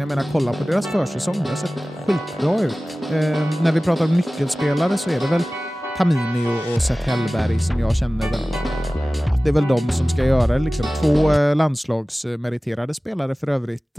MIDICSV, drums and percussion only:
0, 0, Header, 1, 2, 480
1, 0, Start_track
1, 0, Key_signature, 1, "minor"
1, 0, Tempo, 625000
1, 1359, Time_signature, 4, 2, 24, 8
1, 8741, End_track
2, 0, Start_track
2, 0, Title_t, "Drums"
2, 71, Note_on_c, 9, 42, 54
2, 148, Note_off_c, 9, 42, 0
2, 151, Note_on_c, 9, 54, 60
2, 159, Note_on_c, 9, 38, 63
2, 228, Note_off_c, 9, 54, 0
2, 236, Note_off_c, 9, 38, 0
2, 304, Note_on_c, 9, 42, 71
2, 380, Note_off_c, 9, 42, 0
2, 400, Note_on_c, 9, 38, 70
2, 477, Note_off_c, 9, 38, 0
2, 548, Note_on_c, 9, 42, 65
2, 625, Note_off_c, 9, 42, 0
2, 1024, Note_on_c, 9, 42, 62
2, 1101, Note_off_c, 9, 42, 0
2, 1108, Note_on_c, 9, 38, 78
2, 1117, Note_on_c, 9, 54, 55
2, 1185, Note_off_c, 9, 38, 0
2, 1194, Note_off_c, 9, 54, 0
2, 1269, Note_on_c, 9, 42, 89
2, 1346, Note_off_c, 9, 42, 0
2, 1352, Note_on_c, 9, 38, 67
2, 1428, Note_off_c, 9, 38, 0
2, 1595, Note_on_c, 9, 38, 80
2, 1672, Note_off_c, 9, 38, 0
2, 1744, Note_on_c, 9, 42, 75
2, 1821, Note_off_c, 9, 42, 0
2, 1834, Note_on_c, 9, 38, 84
2, 1911, Note_off_c, 9, 38, 0
2, 1980, Note_on_c, 9, 42, 60
2, 2056, Note_off_c, 9, 42, 0
2, 2067, Note_on_c, 9, 54, 55
2, 2074, Note_on_c, 9, 38, 79
2, 2144, Note_off_c, 9, 54, 0
2, 2151, Note_off_c, 9, 38, 0
2, 2223, Note_on_c, 9, 42, 82
2, 2300, Note_off_c, 9, 42, 0
2, 2318, Note_on_c, 9, 38, 89
2, 2395, Note_off_c, 9, 38, 0
2, 2468, Note_on_c, 9, 42, 68
2, 2545, Note_off_c, 9, 42, 0
2, 2560, Note_on_c, 9, 38, 91
2, 2636, Note_off_c, 9, 38, 0
2, 2698, Note_on_c, 9, 42, 81
2, 2775, Note_off_c, 9, 42, 0
2, 2795, Note_on_c, 9, 38, 88
2, 2872, Note_off_c, 9, 38, 0
2, 2942, Note_on_c, 9, 42, 63
2, 3019, Note_off_c, 9, 42, 0
2, 3038, Note_on_c, 9, 38, 83
2, 3040, Note_on_c, 9, 54, 56
2, 3115, Note_off_c, 9, 38, 0
2, 3117, Note_off_c, 9, 54, 0
2, 3184, Note_on_c, 9, 42, 33
2, 3247, Note_off_c, 9, 42, 0
2, 3247, Note_on_c, 9, 42, 46
2, 3276, Note_on_c, 9, 38, 96
2, 3324, Note_off_c, 9, 42, 0
2, 3326, Note_on_c, 9, 42, 59
2, 3352, Note_off_c, 9, 38, 0
2, 3402, Note_off_c, 9, 42, 0
2, 3425, Note_on_c, 9, 38, 74
2, 3501, Note_off_c, 9, 38, 0
2, 3522, Note_on_c, 9, 38, 100
2, 3599, Note_off_c, 9, 38, 0
2, 3661, Note_on_c, 9, 42, 80
2, 3666, Note_on_c, 9, 38, 87
2, 3738, Note_off_c, 9, 42, 0
2, 3743, Note_off_c, 9, 38, 0
2, 3759, Note_on_c, 9, 38, 106
2, 3836, Note_off_c, 9, 38, 0
2, 3905, Note_on_c, 9, 42, 54
2, 3907, Note_on_c, 9, 38, 88
2, 3981, Note_off_c, 9, 42, 0
2, 3984, Note_off_c, 9, 38, 0
2, 3995, Note_on_c, 9, 54, 58
2, 3997, Note_on_c, 9, 38, 97
2, 4072, Note_off_c, 9, 54, 0
2, 4074, Note_off_c, 9, 38, 0
2, 4140, Note_on_c, 9, 38, 91
2, 4140, Note_on_c, 9, 42, 78
2, 4216, Note_off_c, 9, 42, 0
2, 4217, Note_off_c, 9, 38, 0
2, 5197, Note_on_c, 9, 36, 118
2, 5199, Note_on_c, 9, 49, 105
2, 5274, Note_off_c, 9, 36, 0
2, 5276, Note_off_c, 9, 49, 0
2, 5439, Note_on_c, 9, 54, 63
2, 5515, Note_off_c, 9, 54, 0
2, 5586, Note_on_c, 9, 42, 77
2, 5663, Note_off_c, 9, 42, 0
2, 5674, Note_on_c, 9, 38, 120
2, 5751, Note_off_c, 9, 38, 0
2, 5826, Note_on_c, 9, 42, 58
2, 5903, Note_off_c, 9, 42, 0
2, 6065, Note_on_c, 9, 36, 105
2, 6066, Note_on_c, 9, 42, 84
2, 6142, Note_off_c, 9, 36, 0
2, 6142, Note_off_c, 9, 42, 0
2, 6306, Note_on_c, 9, 42, 67
2, 6383, Note_off_c, 9, 42, 0
2, 6398, Note_on_c, 9, 54, 58
2, 6475, Note_off_c, 9, 54, 0
2, 6548, Note_on_c, 9, 42, 77
2, 6625, Note_off_c, 9, 42, 0
2, 6641, Note_on_c, 9, 38, 121
2, 6717, Note_off_c, 9, 38, 0
2, 6787, Note_on_c, 9, 42, 66
2, 6864, Note_off_c, 9, 42, 0
2, 7019, Note_on_c, 9, 42, 84
2, 7095, Note_off_c, 9, 42, 0
2, 7117, Note_on_c, 9, 36, 123
2, 7194, Note_off_c, 9, 36, 0
2, 7502, Note_on_c, 9, 42, 77
2, 7579, Note_off_c, 9, 42, 0
2, 7593, Note_on_c, 9, 38, 127
2, 7669, Note_off_c, 9, 38, 0
2, 7747, Note_on_c, 9, 42, 57
2, 7823, Note_off_c, 9, 42, 0
2, 7986, Note_on_c, 9, 36, 110
2, 7988, Note_on_c, 9, 42, 74
2, 8063, Note_off_c, 9, 36, 0
2, 8064, Note_off_c, 9, 42, 0
2, 8232, Note_on_c, 9, 42, 75
2, 8309, Note_off_c, 9, 42, 0
2, 8317, Note_on_c, 9, 54, 65
2, 8320, Note_on_c, 9, 38, 42
2, 8394, Note_off_c, 9, 54, 0
2, 8397, Note_off_c, 9, 38, 0
2, 8469, Note_on_c, 9, 42, 82
2, 8546, Note_off_c, 9, 42, 0
2, 8558, Note_on_c, 9, 38, 123
2, 8635, Note_off_c, 9, 38, 0
2, 8705, Note_on_c, 9, 42, 61
2, 8707, Note_on_c, 9, 36, 64
2, 8741, Note_off_c, 9, 36, 0
2, 8741, Note_off_c, 9, 42, 0
2, 8741, End_track
0, 0, End_of_file